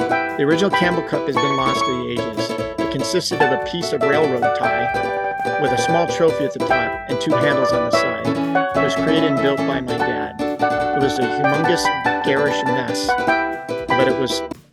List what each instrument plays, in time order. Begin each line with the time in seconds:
0.01 nylon-string guitar G4 B4
0.09 nylon-string guitar E4 G4 B4, steel pan E5 G5
0.51 nylon-string guitar E4 G4 B4
0.70 nylon-string guitar E4 G4 B4, steel pan G5 B5
0.82 nylon-string guitar E4 G4 B4
0.91 nylon-string guitar E4 G4 A4
1.13 nylon-string guitar E4 G4 B4
1.35 nylon-string guitar E4 G4 B4, steel pan A5 C#6
1.44 steel pan C#6
1.51 steel pan C#6
1.59 steel pan C#6
1.66 nylon-string guitar E4 A4 C#5, steel pan C#6
1.73 nylon-string guitar E4 A4 C#5, steel pan C#6
1.81 steel pan C#6
2.17 nylon-string guitar E4 A4 C#5
2.37 nylon-string guitar E4 A4 C#5
2.49 nylon-string guitar E4 A4 C#5
2.58 nylon-string guitar E4 A4 C#5
2.78 nylon-string guitar E4 A4 C#5
2.99 nylon-string guitar E4 A4 C#5
3.31 nylon-string guitar F#4 A4 D5
3.40 nylon-string guitar F#4 A4 D5, steel pan F#5 A5
3.81 nylon-string guitar F#4 A4 E5
4.01 nylon-string guitar F#4 A4 D5, steel pan A4 E5
4.12 nylon-string guitar F#4 A4 D5
4.21 nylon-string guitar F#4 A4 D5
4.42 nylon-string guitar F#4 A4 D5, steel pan D5 F#5
4.63 nylon-string guitar F#4 A4 D5, steel pan E5 G5
4.71 steel pan G5
4.79 steel pan G5
4.86 steel pan G5
4.94 nylon-string guitar G4 B4 D5, steel pan G5
5.00 nylon-string guitar G4 B4, steel pan G5
5.05 nylon-string guitar D5, steel pan G5
5.17 steel pan G5
5.24 steel pan G5
5.31 steel pan G5
5.39 steel pan G5
5.45 nylon-string guitar G4 B4 D5, steel pan G5
5.53 steel pan G5
5.62 steel pan G5
5.66 nylon-string guitar G4 B4 D5, steel pan G5
5.76 nylon-string guitar G4 B4 D5, steel pan G5
5.84 nylon-string guitar G4, steel pan G5
5.88 nylon-string guitar B4 D5, steel pan G5
6.08 nylon-string guitar G4 B4 D5
6.28 nylon-string guitar G4 B4 D5
6.60 nylon-string guitar E4 G4 B4
6.69 nylon-string guitar E4 G4 B4, steel pan E5 G5
7.09 nylon-string guitar E4 G4 B4
7.30 nylon-string guitar E4 G4 B4, steel pan B4 D5
7.40 nylon-string guitar E4 G4 B4, steel pan D5
7.47 nylon-string guitar E4 G4, steel pan D5
7.52 nylon-string guitar B4, steel pan D5
7.62 steel pan D5
7.69 nylon-string guitar E4 G4, steel pan D5
7.73 nylon-string guitar B4, steel pan D5
7.93 nylon-string guitar E4 G4 B4, steel pan C#5 E5
8.24 nylon-string guitar E3 C#4 E4 A4
8.35 nylon-string guitar E3 C#4 E4 A4
8.55 steel pan C#5 F#5
8.74 nylon-string guitar E3 C#4 E4 A4, steel pan C#5 E5
8.84 steel pan E5
8.92 nylon-string guitar E3, steel pan E5
8.97 nylon-string guitar C#4 E4 A4, steel pan E5
9.07 nylon-string guitar E3 C#4 E4 A4, steel pan E5
9.15 nylon-string guitar E3 C#4 E4 A4, steel pan E5
9.22 steel pan E5
9.30 steel pan E5
9.36 nylon-string guitar E3 C#4 E4 A4, steel pan E5
9.45 steel pan E5
9.57 nylon-string guitar E3 C#4 E4 A4
9.88 nylon-string guitar D4 F#4 A4
9.98 nylon-string guitar D4 F#4 A4, steel pan F#5 A5
10.39 nylon-string guitar D4 F#4 A4
10.59 nylon-string guitar D4 F#4 A4, steel pan D5 F#5
10.70 nylon-string guitar D4 F#4 A4, steel pan F#5
10.78 nylon-string guitar D4 F#4 A4, steel pan F#5
10.85 steel pan F#5
10.93 steel pan F#5
11.00 nylon-string guitar D4 F#4 A4, steel pan F#5
11.08 steel pan F#5
11.16 steel pan F#5
11.21 nylon-string guitar D4 F#4 A4, steel pan F#5
11.30 steel pan F#5
11.44 steel pan D5 G5
11.54 nylon-string guitar D4 G4 B4
11.64 nylon-string guitar D4 G4 B4, steel pan F#5 A5
11.85 steel pan G5 B5
12.04 nylon-string guitar D4 G4 B4, steel pan F#5 A5
12.14 steel pan A5
12.22 nylon-string guitar D4, steel pan A5
12.26 nylon-string guitar G4 B4, steel pan A5
12.36 nylon-string guitar D4 G4 B4, steel pan A5
12.43 nylon-string guitar D4 G4, steel pan A5
12.48 nylon-string guitar B4, steel pan A5
12.59 steel pan A5
12.66 nylon-string guitar D4 G4 B4, steel pan A5
12.73 steel pan A5
12.88 nylon-string guitar D4 G4 B4
13.09 steel pan B4 F#5
13.18 nylon-string guitar E4 G4 B4
13.27 nylon-string guitar E4 G4 B4, steel pan E5 G5
13.68 nylon-string guitar E4 G4 B4
13.88 nylon-string guitar E4 G4 B4, steel pan G5 B5
14.00 nylon-string guitar E4 G4 B4
14.09 nylon-string guitar E4 G4 B4
14.30 nylon-string guitar E4 G4 B4